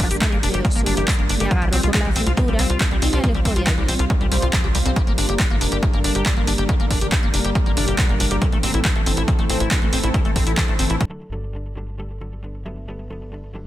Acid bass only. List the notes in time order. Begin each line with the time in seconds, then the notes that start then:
0.11 G4
0.22 G3
0.32 A#3
0.43 D4
0.54 G4
0.65 G3
0.75 A#3
0.86 D4
0.97 G4
1.08 G3
1.19 A#3
1.29 D4
1.40 G4
1.51 F3
1.62 G3
1.73 C4
1.83 F4
1.94 F3
2.05 G3
2.16 C4
2.27 F4
2.37 F3
2.48 G3
2.59 C4
2.70 F4
2.81 F3
2.91 G3
3.02 C4
3.13 F4
3.24 F3
3.34 G3
3.45 C4
3.56 F4
3.67 F3
3.78 G3
3.88 C4
3.99 F4
4.10 F3
4.21 G3
4.32 G3
4.42 F4
4.53 F3
4.64 G4
4.75 G3
4.85 C4
4.96 G3
5.07 A#3
5.18 D4
5.29 G4
5.39 G3
5.50 A#3
5.61 D4
5.72 G4
5.83 G3
5.93 A#3
6.04 D4
6.15 G4
6.26 G3
6.37 A#3
6.47 D4
6.58 G4
6.69 G3
6.80 A#3
6.91 D4
7.01 G4
7.12 G3
7.23 A#3
7.34 D4
7.45 G4
7.55 G3
7.66 A#3
7.77 D4
7.88 G4
7.99 G3
8.09 A#3
8.20 D4
8.31 G4
8.42 E3
8.52 A3
8.63 C4
8.74 E4
8.85 E3
8.96 A3
9.06 C4
9.17 E4
9.28 E3
9.39 A3
9.50 C4
9.60 E4
9.71 E3
9.82 A3
9.93 C4
10.03 E4
10.14 E3
10.25 A3
10.36 C4
10.47 E4
10.57 E3
10.68 A3
10.79 C4
10.90 E4
11.01 E3